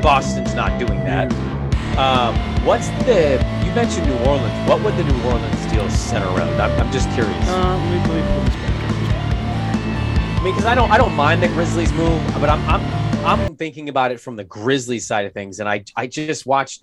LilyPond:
<<
  \new Staff \with { instrumentName = "Lead electric guitar" } { \time 4/4 \key d \minor \tempo 4 = 142 e''2. r4 | r8 f''8 g''8 f''4 f''8 d''8 d''8 | e''4. d''8 e''8 e''8 c''8. r16 | r8 f''8 g''8 f''4 f''8 d''8 d''8 |
g''4. f''8 g''8 g''8 d''8. r16 | r4. f''4 g''8 a''8 a''8 | a''8 c'''8 a''8 a''2 r8 | r8 f''8 g''8 f''4 f''8 d''8 d''8 | }
  \new Staff \with { instrumentName = "Distorted electric guitar" } { \clef bass \time 4/4 \key d \minor <c g c'>8 <c g>8 <c g>8 <c g c'>8 <c g>8 <c g>8 <c g c'>8 <c g>8 | <d, a, d>2~ <d, a, d>8 <d, a, d>8 <d, a, d>4 | <a, e a>2~ <a, e a>8 <a, e a>8 <a, e a>4 | <d, a, d>2~ <d, a, d>8 <d, a, d>8 <d, a, d>4 |
<g, d g>2~ <g, d g>8 <g, d g>8 <g, d g>4 | <d, a, d>2~ <d, a, d>8 <d, a, d>8 <d, a, d>4 | <a, e a>2~ <a, e a>8 <a, e a>8 <a, e a>4 | <d, a, d>2~ <d, a, d>8 <d, a, d>8 <d, a, d>4 | }
  \new Staff \with { instrumentName = "Overdriven electric guitar" } { \clef bass \time 4/4 \key d \minor <c g c'>8 <c g>8 <c g>8 <c g c'>8 <c g>8 <c g>8 <c g c'>8 <c g>8 | <d, a, d>4. <d, a, d>4. <d, a, d>4 | <a, e a>4. <a, e a>4. <a, e a>4 | <d, a, d>4. <d, a, d>4. <d, a, d>4 |
<g, d g>4. <g, d g>4. <g, d g>4 | <d, a, d>4. <d, a, d>4. <d, a, d>4 | <a, e a>4. <a, e a>4. <a, e a>4 | <d, a, d>4. <d, a, d>4. <d, a, d>4 | }
  \new Staff \with { instrumentName = "Distorted electric guitar" } { \clef bass \time 4/4 \key d \minor r1 | <d, a, d>8 <d, a, d>8 <d, a, d>8 <d, a, d>8 <d, a, d>8 <d, a, d>8 <d, a, d>8 <d, a, d>8 | <a, e a>8 <a, e a>8 <a, e a>8 <a, e a>8 <a, e a>8 <a, e a>8 <a, e a>8 <a, e a>8 | <d, a, d>8 <d, a, d>8 <d, a, d>8 <d, a, d>8 <d, a, d>8 <d, a, d>8 <d, a, d>8 <d, a, d>8 |
<g, d g>8 <g, d g>8 <g, d g>8 <g, d g>8 <g, d g>8 <g, d g>8 <g, d g>8 <g, d g>8 | <d, a, d>8 <d, a, d>8 <d, a, d>8 <d, a, d>8 <d, a, d>8 <d, a, d>8 <d, a, d>8 <d, a, d>8 | <a, e a>8 <a, e a>8 <a, e a>8 <a, e a>8 <a, e a>8 <a, e a>8 <a, e a>8 <a, e a>8 | <d, a, d>8 <d, a, d>8 <d, a, d>8 <d, a, d>8 <d, a, d>8 <d, a, d>8 <d, a, d>8 <d, a, d>8 | }
  \new Staff \with { instrumentName = "Picked electric bass" } { \clef bass \time 4/4 \key d \minor c,8 c,8 c,8 c,8 c,8 c,8 c,8 cis,8 | d,,8 d,,8 a,,8 d,,8 d,,8 a,,8 a,,8 d,,8 | a,,8 a,,8 e,4 a,,8 a,,8 cis,4 | d,,8 d,,8 a,,8 d,,8 d,,8 a,,8 a,,8 d,,8 |
g,,8 g,,8 d,4 g,,8 g,,8 c,4 | d,,8 d,,8 a,,8 d,,8 d,,8 a,,8 a,,8 d,,8 | a,,8 a,,8 e,4 a,,8 a,,8 a,,4 | d,,8 d,,8 a,,8 d,,8 d,,8 a,,8 a,,8 d,,8 | }
  \new DrumStaff \with { instrumentName = "Drums" } \drummode { \time 4/4 <hho bd>16 sn8. <hho sn>8 bd8 <hho bd>4 <hho sn>4 | <cymc bd>8 <hho bd>8 <hho sn>8 <hho bd>8 <hho bd>8 hho8 <hho sn>8 hho8 | <hho bd>8 <hho bd>8 <hho sn>8 <hho bd>8 <hho bd>8 hho8 sn8 hho8 | <cymc bd>8 <hho bd>8 <hho sn>8 <hho bd>8 <hho bd>8 hho8 <hho sn>8 hho8 |
<hho bd>8 <hho bd>8 <hho sn>8 <hho bd>8 <hho bd>8 hho8 <hho sn>8 hho8 | <cymc bd>8 <hho bd>8 <hho sn>8 <hho bd>8 <hho bd>8 hho8 sn8 hho8 | <hho bd>8 <hho bd>8 <hho sn>8 <hho bd>16 sn16 <hho bd>8 hho8 <hho sn>8 hho8 | <cymc bd>8 <hho bd>8 <hho sn>8 <hho bd>8 <hho bd>8 hho8 <hho sn>8 hho8 | }
>>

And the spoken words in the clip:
Boston's not doing that. No. Um, what's the you mentioned New Orleans? What would the New Orleans deal center around? I'm I'm just curious. Uh, let me let me pull this back up. I was talking earlier. I mean, because I don't I don't mind the Grizzlies move, but I'm I'm I'm thinking about it from the Grizzlies side of things, and I I just watched